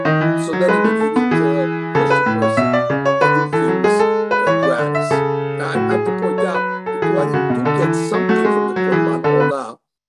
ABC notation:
X:1
M:3/4
L:1/16
Q:1/4=95
K:A
V:1 name="Grand piano"
^d4 B2 A2 G4 | A B2 c e d2 c B2 A2 | G A2 B c d2 e A4 | F G2 A c B2 A G2 F2 |
A4 F4 G2 A B |]
V:2 name="Grand piano" clef=bass
^D, E,2 F, G, A,2 B, E,4 | C,2 A,,2 B,,2 C,2 D,2 E, F, | G,4 E,2 D,2 C,4 | A,,2 F,6 E, D, C, B,, |
D, E,2 F, A, G,2 F, E,2 D,2 |]